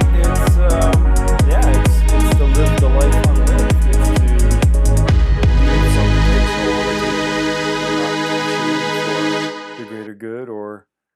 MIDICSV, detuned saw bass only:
0, 0, Header, 1, 2, 480
1, 0, Start_track
1, 0, Key_signature, 5, "minor"
1, 0, Tempo, 461538
1, 1448, Time_signature, 4, 2, 24, 8
1, 10471, End_track
2, 0, Start_track
2, 0, Title_t, "Detuned saw bass"
2, 0, Program_c, 0, 39
2, 248, Note_on_c, 0, 30, 91
2, 429, Note_off_c, 0, 30, 0
2, 728, Note_on_c, 0, 30, 84
2, 909, Note_off_c, 0, 30, 0
2, 1208, Note_on_c, 0, 30, 86
2, 1389, Note_off_c, 0, 30, 0
2, 1688, Note_on_c, 0, 32, 96
2, 1869, Note_off_c, 0, 32, 0
2, 2168, Note_on_c, 0, 32, 89
2, 2349, Note_off_c, 0, 32, 0
2, 2648, Note_on_c, 0, 32, 89
2, 2829, Note_off_c, 0, 32, 0
2, 3128, Note_on_c, 0, 32, 81
2, 3309, Note_off_c, 0, 32, 0
2, 3608, Note_on_c, 0, 32, 97
2, 3789, Note_off_c, 0, 32, 0
2, 4088, Note_on_c, 0, 32, 81
2, 4269, Note_off_c, 0, 32, 0
2, 4569, Note_on_c, 0, 32, 89
2, 4749, Note_off_c, 0, 32, 0
2, 5048, Note_on_c, 0, 32, 101
2, 5229, Note_off_c, 0, 32, 0
2, 5289, Note_on_c, 0, 32, 96
2, 5422, Note_off_c, 0, 32, 0
2, 5649, Note_on_c, 0, 32, 95
2, 6687, Note_off_c, 0, 32, 0
2, 10471, End_track
0, 0, End_of_file